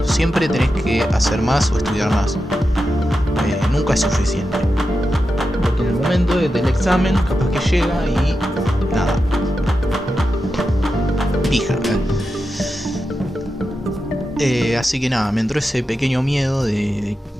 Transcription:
Already playing: D3 A3 D4 F4
0.09 D2 A3 D4 F4 A4 D5, kick, clap, muted conga
0.25 A4
0.35 clap, high conga
0.49 A3 D4 F4 A4 D5, muted conga, high conga
0.60 D1, kick, clap
0.75 G4, muted conga, high conga
0.84 D2 A3 D4 F4 A4 F5, high conga
1.00 D5, clap, muted conga
1.10 kick
1.25 A3 D4 F4 A4 D5, clap
1.35 muted conga
1.50 C2 A4
1.61 kick, clap, muted conga
1.76 D2 A3 D4 F4 A4 D5
1.86 clap, muted conga
2.01 A4, low conga
2.11 A3 D4 F4 A4 D5, kick, clap, muted conga
2.26 G4
2.35 high conga
2.51 A3 D4 F4 A4 D5, clap, muted conga, high conga
2.62 D1, kick
2.77 D4, clap, muted conga, high conga
2.87 D2 A3 D4 F4 A4 F5, high conga
3.02 A4, muted conga
3.12 kick, clap
3.27 A3 D4 F4 A4 D5
3.37 D2, clap, muted conga, low conga
3.52 D5
3.62 kick, clap, muted conga, low conga
3.77 A3 D4 F4 A4 D5
3.87 A1 A4, muted conga
4.03 D5, clap
4.12 G1 G3 A#3 D4 F4 G4 A4 D5, kick, clap, muted conga
4.28 G4
4.37 high conga
4.53 A#3 F4 G4 A4 D5, clap, muted conga, high conga
4.63 G2, kick
4.78 D4, clap, muted conga, high conga
4.88 G1 A#3 F4 G4 A4 F5, high conga
5.03 A#4, muted conga
5.14 kick, clap
5.28 A#3 F4 G4 A4 A#4 D5
5.39 clap, muted conga
5.54 F1 A#4
5.64 kick, clap, muted conga
5.79 G1 A#3 F4 G4 A4 D5
5.90 muted conga
6.04 D5, clap, low conga
6.14 A#3 F4 G4 A4 D5, kick, muted conga
6.30 D4, clap
6.40 high conga
6.55 A#3 F4 G4 A4 A#4 D5, muted conga, high conga
6.65 G2, kick, clap
6.80 A#4, muted conga, high conga
6.90 G1 A#3 F4 G4 A4 F5, clap, high conga
7.05 A#4, muted conga
7.16 kick, clap
7.30 A#3 F4 G4 A4 D5
7.41 G1, muted conga, low conga
7.56 D5, clap
7.66 kick, muted conga, low conga
7.81 A#3 D4 F4 G4 A4 D5, clap
7.90 D1, muted conga
8.06 A#4
8.16 G1 A#3 F4 G4 A4 D5, kick, clap, muted conga
8.31 A#4
8.42 clap, high conga
8.56 A#3 F4 G4 A4 A#4 D5, muted conga, high conga
8.67 G2, kick, clap
8.81 G4, muted conga, high conga
8.92 G1 A#3 F4 G4 A4 F5, high conga
9.07 D5, clap, muted conga
9.17 kick
9.32 A#3 D4 F4 G4 A4 D5, clap
9.42 muted conga
9.57 F1 A#4
9.68 kick, clap, muted conga
9.82 G1 A#3 F4 G4 A4 A#4 D5
9.93 clap, muted conga
10.08 A#4, low conga
10.18 A#3 F4 G4 A4 D5, kick, clap, muted conga
10.33 G4
10.44 high conga
10.58 A#3 F4 G4 A4 D5, clap, muted conga, high conga
10.68 G2, kick
10.83 D4, clap, muted conga, high conga
10.93 G1 A#3 F4 G4 A4 F5, high conga, low conga
11.09 A#4, muted conga
11.19 clap
11.34 A#3 F4 G4 A4 A#4 D5
11.44 G1, snare, muted conga, low conga
11.59 G4
11.69 A#3 F4 G4 A4 D5, mid tom, muted conga, low conga
11.84 A#3 F4 G4 A4 D5, snare
11.94 D1 G4, muted conga
12.09 G4, mid tom, low conga
12.19 D3 A3 D4 F4 A4 D5, crash, muted conga
12.35 G4
12.60 A3 D4 F4 A4 D5, muted conga, high conga
12.85 D4, muted conga
12.95 A3 D4 F4 A4 F5, high conga
13.10 A4, muted conga
13.20 high conga, low conga
13.35 A3 D4 F4 A4 D5
13.46 muted conga
13.61 A4, high conga
13.71 muted conga
13.86 A3 D4 F4 G4 A4 D5, high conga
13.96 muted conga
14.11 D5, high conga
14.21 A3 D4 F4 A4 D5, muted conga
14.36 D4
14.61 A3 D4 F4 A4 D5, muted conga, high conga

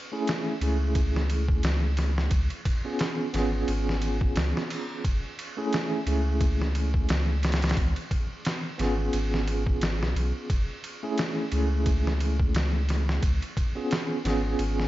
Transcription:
0.12 A3 C#4 E4 G#4
0.27 snare, ride
0.61 C#2 A3 C#4 E4 G#4, ride
0.95 kick, ride
1.16 snare
1.30 ride
1.48 kick
1.63 C#2, snare, ride
1.97 snare, ride
2.18 snare
2.31 C#2, kick, ride
2.50 ride
2.65 kick, ride
2.85 B3 C#4 F4 G#4
2.99 snare, ride
3.33 G#1 B3 C#4 F4 G#4, snare, ride
3.68 G#1, ride
3.89 snare
4.02 ride
4.21 kick
4.36 C#2, snare, ride
4.57 snare
4.70 ride
5.04 F#1, kick, ride
5.39 ride
5.57 A3 C#4 E4 G#4
5.73 snare, ride
6.06 C#2 A3 C#4 E4 G#4, ride
6.41 kick, ride
6.61 snare
6.75 ride
6.94 kick
7.09 C#2, snare, ride
7.43 snare, ride
7.52 snare, ride
7.62 snare, ride
7.69 snare, ride
7.77 C#2, kick, ride
7.96 ride
8.11 kick, ride
8.45 snare, ride
8.78 G#1 B3 C#4 F4 G#4, snare, ride
9.13 G#1, ride
9.34 snare
9.48 ride
9.67 kick
9.81 snare, ride
10.00 B1, snare
10.15 B1, ride
10.50 F#1, kick, ride
10.84 ride
11.03 A3 C#4 E4 G#4
11.18 snare, ride
11.51 C#2 A3 C#4 E4 G#4, ride
11.86 kick, ride
12.07 snare
12.20 ride
12.40 kick
12.54 C#2, snare, ride
12.89 snare, ride
13.09 snare
13.23 C#2, kick, ride
13.42 ride
13.57 kick, ride
13.75 B3 C#4 F4 G#4
13.91 snare, ride
14.24 G#1 B3 C#4 F4 G#4, snare, ride
14.59 G#1, ride
14.80 snare

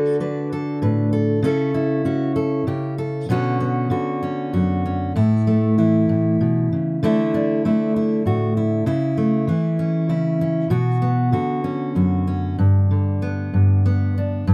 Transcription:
Already playing: D3 A3 F#4 A4
0.20 D4 B4
0.53 A4
0.82 A2 B4
1.13 A4
1.43 C#3 C#4 E4 A4
1.74 E4
2.05 C#4 F#4
2.36 A4
2.67 C#3 G4
2.98 A4
3.29 B2 D3 B3 C#4 F#4
3.60 B3
3.90 D3 F#4
4.23 C#4
4.53 F#2 F#4
4.86 C#4
5.16 A2 E4
5.47 A3
5.78 E3 E4
6.09 A2
6.41 B2
6.73 C#3
7.03 D3 A3 D4 E4
7.34 D4
7.65 A3 E4
7.96 E4
8.26 A2 F#4
8.57 E4
8.86 C#3 E4
9.17 A3
9.47 E3 E4
9.79 C#4
10.09 C#3 E4
10.41 C#4
10.70 B2 F#4
11.02 B3
11.32 D3 F#4
11.64 C#4
11.95 F#2 F#4
12.27 C#4
12.58 G2
12.91 D3
13.22 B3
13.54 G2
13.86 B3
14.18 D4
14.47 G2

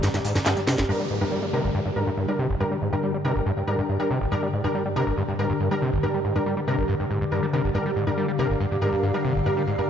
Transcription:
Already playing: G2 D3 G4 D5 A#5
0.03 G2, snare, closed hi-hat
0.14 G2, snare, closed hi-hat
0.25 G#2, snare, closed hi-hat, open hi-hat
0.35 G2, snare, closed hi-hat
0.46 G2, snare, clap, closed hi-hat
0.57 G3, snare, closed hi-hat
0.67 C3, snare, closed hi-hat, open hi-hat
0.78 G1, snare, closed hi-hat
0.89 G2 D3 G3 D4 G4 A#4, downlifter
1.00 G3 D5
1.10 G#2, closed hi-hat
1.21 G2 G3 D4 A#4 G5
1.31 G3, closed hi-hat
1.43 G3
1.53 C3 G3 D4 A#4, closed hi-hat
1.64 G1
1.75 G2, closed hi-hat
1.85 G2, snare
1.96 G#2 G3 D4 A#4, closed hi-hat
2.07 G2
2.17 G2, closed hi-hat
2.28 G3 D4 A#4
2.39 C3, open hi-hat
2.50 G1
2.60 G2 G3 D4 A#4, closed hi-hat
2.71 G3, closed hi-hat
2.81 G#2, closed hi-hat
2.93 G2 G3 D4 A#4, closed hi-hat
3.03 G3, closed hi-hat
3.14 G3
3.24 C3 G3 D4 A#4, closed hi-hat
3.35 G1
3.46 G2, closed hi-hat
3.56 G2, closed hi-hat
3.67 G#2 G3 D4 A#4, closed hi-hat
3.78 G2
3.89 G2, closed hi-hat
3.99 G3 D4 A#4, snare
4.10 C3, snare, closed hi-hat
4.21 G1, snare
4.31 G2 G3 D4 A#4, closed hi-hat
4.43 G3
4.53 G#2, closed hi-hat
4.64 G2 G3 D4 A#4
4.75 G3, closed hi-hat
4.86 G3
4.96 C3 G3 D4 A#4, closed hi-hat
5.07 G1
5.17 G2, closed hi-hat
5.28 G2, snare
5.39 G#2 G3 D4 A#4, closed hi-hat
5.50 G2
5.60 G2, closed hi-hat
5.71 G3 D4 A#4
5.82 C3, open hi-hat
5.93 G1
6.03 G2 G3 D4 A#4, closed hi-hat
6.14 G3, closed hi-hat
6.25 G#2, closed hi-hat
6.35 G2 G3 D4 A#4, closed hi-hat
6.46 G3, closed hi-hat
6.57 G3
6.67 C3 G3 D4 A#4, closed hi-hat
6.78 G1
6.88 G2, closed hi-hat
7.00 G2, closed hi-hat
7.11 G#2, closed hi-hat
7.21 G2
7.31 G2 G3 D4 A#4, closed hi-hat
7.41 G3 F5, snare
7.53 C3 G3 D4 A#4, snare, closed hi-hat
7.64 G1, snare
7.74 G2 G3 D4 A#4, closed hi-hat
7.86 G3
7.96 G#2, closed hi-hat
8.07 G2 G3 D4 A#4
8.18 G3, closed hi-hat
8.28 G3
8.38 C3 G3 D4 A#4, closed hi-hat
8.50 G1
8.60 G2, closed hi-hat
8.71 G2, snare
8.81 G#2 G3 D4 A#4, closed hi-hat
8.93 G2
9.03 G2, closed hi-hat
9.14 G3 D4 A#4
9.25 C3, open hi-hat
9.35 G1
9.46 G2 G3 D4 A#4, closed hi-hat
9.57 G3, closed hi-hat
9.67 G#2, closed hi-hat
9.78 G2 G3 D4 A#4, closed hi-hat

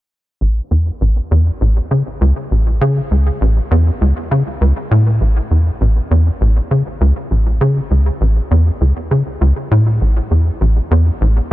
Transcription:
0.41 A1
0.71 E2
1.01 A1
1.31 E2
1.61 A1
1.91 C#3
2.21 C#2
2.51 A1
2.81 C#3
3.11 C#2
3.41 A1
3.71 E2
4.01 C#2
4.31 C#3
4.61 C#2
4.91 A2
5.21 A1
5.51 E2
5.81 A1
6.11 E2
6.41 A1
6.71 C#3
7.01 C#2
7.31 A1
7.61 C#3
7.91 C#2
8.21 A1
8.51 E2
8.81 C#2
9.11 C#3
9.41 C#2
9.71 A2
10.01 A1
10.31 E2
10.61 A1
10.91 E2
11.21 A1

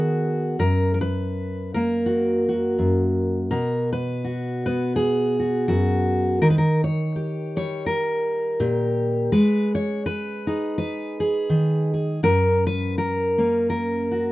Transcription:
Already playing: D#3 B3 F#4 G#4
0.59 F#2 A#4
0.94 A#4
1.01 B4
1.74 A#3 A#4
2.06 F#4
2.49 F#4
2.78 F#2
3.51 B2 A#4
3.93 B4
4.24 F#4
4.66 B3 B4
4.96 G#4
5.40 F#4
5.68 F#2 F#4
6.42 D#3 A#4
6.50 B4
6.58 A#4
6.84 C#5
7.16 G4
7.56 G3 C#5
7.86 A#4
8.60 A#2 G4
9.32 G#3 B4
9.75 C#5
10.06 B4
10.47 D#4 G#4
10.78 B4
11.20 G#4
11.49 D#3
11.94 G#4
12.23 F#2 A#4
12.67 B4
12.98 A#4
13.38 A#3 C#4
13.70 A#4
14.12 F#4

